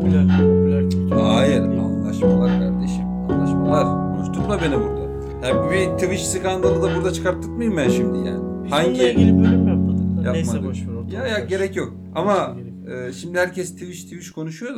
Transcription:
<<
  \new Staff \with { instrumentName = "Felt piano" } { \time 6/8 \key fis \minor \tempo 4. = 52 << { r2. | r2 <d'' fis'' cis'''>4 | r2. | r2. |
<fis, cis a cis'>2.~ | <fis, cis a cis'>2. | } \\ { r8 a'4 cis''4. | b'4. fis'4. | r8 gis'4 cis''4. | b'4. fis'4. |
fis'2.~ | fis'2. | } >> }
  \new Staff \with { instrumentName = "Felt piano" } { \clef bass \time 6/8 \key fis \minor fis,4. <cis fis a>4. | b,,4. <d fis cis'>4. | cis,4. <e gis b>4. | e,4. <fis gis b>4. |
r2. | r2. | }
>>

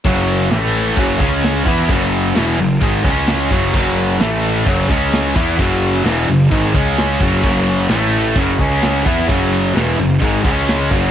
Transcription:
<<
  \new Staff \with { instrumentName = "Distorted electric guitar" } { \clef bass \time 4/4 \key fis \minor \tempo 4 = 130 <fis, cis fis>4 <a, e a>4 <fis, cis fis>8 <cis gis cis'>4 <e b e'>8 | <fis, cis fis>4 <e, b, e>8 <fis, cis>8 <gis, dis gis>8 <cis gis cis'>4 <fis, cis fis>8 | <fis, cis fis>4 <a, e a>4 <fis, cis fis>8 <cis gis cis'>4 <e b e'>8 | <fis, cis fis>4 <e, b, e>8 <fis, cis>8 <gis, dis gis>8 <cis gis cis'>4 <fis, cis fis>8 |
<fis, cis fis>4 <a, e a>4 <fis, cis fis>8 <cis gis cis'>4 <e b e'>8 | <fis, cis fis>4 <e, b, e>8 <fis, cis>8 <gis, dis gis>8 <cis gis cis'>4 <fis, cis fis>8 | }
  \new Staff \with { instrumentName = "Distorted electric guitar" } { \clef bass \time 4/4 \key fis \minor <fis, cis fis>4 <a, e a>4 <fis, cis fis>8 <cis gis cis'>4 <e b e'>8 | <fis, cis fis>4 <e, b, e>8 <fis, cis>8 <gis, dis gis>8 <cis gis cis'>4 <fis, cis fis>8 | <fis, cis fis>4 <a, e a>4 <fis, cis fis>8 <cis gis cis'>4 <e b e'>8 | <fis, cis fis>4 <e, b, e>8 <fis, cis>8 <gis, dis gis>8 <cis gis cis'>4 <fis, cis fis>8 |
<fis, cis fis>4 <a, e a>4 <fis, cis fis>8 <cis gis cis'>4 <e b e'>8 | <fis, cis fis>4 <e, b, e>8 <fis, cis>8 <gis, dis gis>8 <cis gis cis'>4 <fis, cis fis>8 | }
  \new Staff \with { instrumentName = "Distorted electric guitar" } { \clef bass \time 4/4 \key fis \minor <fis, cis fis>4 <a, e a>4 <fis, cis fis>8 <cis gis cis'>4 <e b e'>8 | <fis, cis fis>4 <e, b, e>8 <fis, cis>8 <gis, dis gis>8 <cis gis cis'>4 <fis, cis fis>8 | <fis, cis fis>4 <a, e a>4 <fis, cis fis>8 <cis gis cis'>4 <e b e'>8 | <fis, cis fis>4 <e, b, e>8 <fis, cis>8 <gis, dis gis>8 <cis gis cis'>4 <fis, cis fis>8 |
<fis, cis fis>4 <a, e a>4 <fis, cis fis>8 <cis gis cis'>4 <e b e'>8 | <fis, cis fis>4 <e, b, e>8 <fis, cis>8 <gis, dis gis>8 <cis gis cis'>4 <fis, cis fis>8 | }
  \new Staff \with { instrumentName = "Picked electric bass" } { \clef bass \time 4/4 \key fis \minor fis,,4 a,,4 fis,,8 cis,4 e,8 | fis,,4 e,,8 fis,,8 gis,,8 cis,4 fis,,8 | fis,,4 a,,4 fis,,8 cis,4 e,8 | fis,,4 e,,8 fis,,8 gis,,8 cis,4 fis,,8 |
fis,,4 a,,4 fis,,8 cis,4 e,8 | fis,,4 e,,8 fis,,8 gis,,8 cis,4 fis,,8 | }
  \new DrumStaff \with { instrumentName = "Drums" } \drummode { \time 4/4 <bd cymr>8 cymr8 <cymr sn>8 cymr8 <bd cymr>8 <bd cymr>8 <cymr sn>8 <cymc bd>8 | bd8 cymr8 <cymr sn>8 cymr8 <bd cymr>8 <bd cymr>8 <cymr sn>8 <bd cymr>8 | <cymc bd>8 cymr8 <cymr sn>8 cymr8 <bd cymr>8 <bd cymr>8 <cymr sn>8 <bd cymr>8 | <bd cymr>8 cymr8 <cymr sn>8 cymr8 <bd cymr>8 <bd cymr>8 <cymr sn>8 <bd cymr>8 |
<cymc bd>8 cymr8 <cymr sn>8 cymr8 <bd cymr>8 <bd cymr>8 <cymr sn>8 <bd cymr>8 | <bd cymr>8 cymr8 <cymr sn>8 cymr8 <bd cymr>8 <bd cymr>8 <cymr sn>8 <bd cymr>8 | }
>>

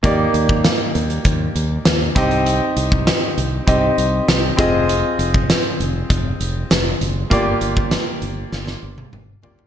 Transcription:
<<
  \new Staff \with { instrumentName = "Grand piano" } { \time 4/4 \key ees \major \tempo 4 = 99 <bes ees' g' d''>2.~ <bes ees' g' d''>8 <c' ees' g' ees''>8~ | <c' ees' g' ees''>2 <c' ees' g' ees''>4. <c' f' aes' ees''>8~ | <c' f' aes' ees''>2.~ <c' f' aes' ees''>8 r8 | <bes f' g' d''>2.~ <bes f' g' d''>8 <bes f' g' d''>8 | }
  \new Staff \with { instrumentName = "Fingered electric bass" } { \clef bass \time 4/4 \key ees \major ees,8 ees,8. r16 ees,8 ees,8 ees,8 ees,8 c,8~ | c,8 c,8. r16 c,8 c,8 c,8 c,8 f,,8~ | f,,8 f,,8. r16 f,,8 f,,8 f,,8 f,,8 ges,,8 | g,,8 g,,8. r16 g,,8 g,,8 g,,8 g,,8 ges,,8 | }
  \new DrumStaff \with { instrumentName = "Drums" } \drummode { \time 4/4 <hh bd>8 hh16 bd16 <hh sn>8 hh16 hh16 <hh bd>8 hh8 <hh sn>8 <hh bd>16 hh16 | hh8 hh16 bd16 <hh sn>8 hh8 <hh bd>8 hh8 <hh sn>8 <hh bd>8 | hh8 hh16 bd16 <hh sn>8 hh8 <hh bd>8 hh8 <hh sn>8 hh8 | <hh bd>8 hh16 bd16 <hh sn>8 hh8 sn16 sn8 tommh16 toml8 tomfh16 tomfh16 | }
>>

